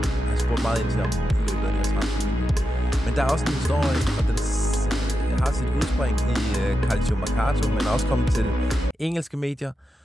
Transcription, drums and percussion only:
0.04 kick, cross-stick, snare, closed hi-hat
0.40 cross-stick, closed hi-hat
0.58 snare
0.76 cross-stick, closed hi-hat
1.04 cross-stick
1.12 closed hi-hat
1.30 kick
1.48 cross-stick, closed hi-hat
1.84 cross-stick, closed hi-hat
2.02 snare
2.20 closed hi-hat
2.49 kick
2.57 cross-stick, closed hi-hat
2.93 kick, cross-stick, snare, closed hi-hat
3.29 cross-stick, closed hi-hat
3.47 snare
3.65 cross-stick, closed hi-hat
3.83 snare
3.95 snare
4.01 kick, closed hi-hat
4.07 snare
4.19 kick
4.37 cross-stick, closed hi-hat
4.74 cross-stick, closed hi-hat
4.92 snare
5.10 closed hi-hat
5.38 kick
5.46 cross-stick, closed hi-hat
5.82 kick, cross-stick, snare, closed hi-hat
6.18 cross-stick, closed hi-hat
6.36 snare
6.54 cross-stick, closed hi-hat
6.83 cross-stick
6.90 closed hi-hat
7.09 kick
7.27 cross-stick, closed hi-hat
7.63 cross-stick, closed hi-hat
7.81 snare
7.99 closed hi-hat
8.28 kick
8.35 cross-stick, closed hi-hat
8.71 kick, cross-stick, snare, closed hi-hat

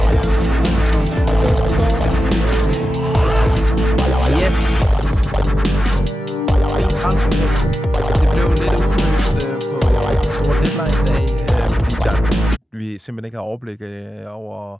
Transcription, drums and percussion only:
0.02 closed hi-hat
0.13 kick
0.23 closed hi-hat
0.34 shaker
0.44 closed hi-hat
0.65 snare, closed hi-hat
0.86 closed hi-hat
0.89 closed hi-hat
0.93 closed hi-hat
1.07 closed hi-hat
1.17 kick
1.27 open hi-hat, shaker
1.38 closed hi-hat
1.48 kick, closed hi-hat
1.69 closed hi-hat
1.80 kick
1.90 closed hi-hat
2.00 shaker
2.11 closed hi-hat
2.31 snare, closed hi-hat
2.52 snare, closed hi-hat
2.56 closed hi-hat
2.59 closed hi-hat, shaker
2.73 closed hi-hat
2.94 open hi-hat, shaker
3.15 kick, closed hi-hat
3.36 closed hi-hat
3.46 kick
3.57 closed hi-hat
3.67 shaker
3.77 snare, closed hi-hat
3.98 snare, closed hi-hat
4.19 closed hi-hat
4.23 closed hi-hat
4.26 closed hi-hat
4.40 closed hi-hat
4.61 open hi-hat, shaker
4.71 closed hi-hat
4.82 kick, closed hi-hat, crash
5.02 closed hi-hat
5.13 kick
5.23 closed hi-hat
5.34 shaker
5.44 closed hi-hat
5.65 snare, closed hi-hat
5.86 snare, closed hi-hat
5.89 closed hi-hat
5.93 closed hi-hat, shaker
6.07 closed hi-hat
6.27 open hi-hat, shaker
6.48 kick, closed hi-hat
6.69 closed hi-hat
6.80 kick
6.90 closed hi-hat
7.00 shaker
7.11 closed hi-hat
7.32 snare, closed hi-hat
7.52 closed hi-hat
7.56 closed hi-hat
7.59 closed hi-hat
7.73 closed hi-hat
7.84 kick
7.94 open hi-hat, shaker
8.05 closed hi-hat
8.15 kick, closed hi-hat
8.36 closed hi-hat
8.46 kick
8.57 closed hi-hat
8.67 shaker
8.77 closed hi-hat
8.98 snare, closed hi-hat
9.19 snare, closed hi-hat
9.23 closed hi-hat
9.26 closed hi-hat, shaker
9.40 closed hi-hat
9.61 open hi-hat, shaker
9.82 kick, closed hi-hat
10.02 closed hi-hat
10.13 kick
10.23 closed hi-hat
10.34 shaker
10.44 closed hi-hat
10.65 snare, closed hi-hat
10.86 closed hi-hat
10.89 closed hi-hat
10.93 closed hi-hat
11.07 closed hi-hat
11.17 kick
11.27 open hi-hat, shaker
11.38 closed hi-hat
11.48 kick, closed hi-hat
11.69 closed hi-hat
11.80 kick
11.90 closed hi-hat
12.00 shaker
12.11 closed hi-hat
12.31 snare, closed hi-hat
12.52 snare, closed hi-hat

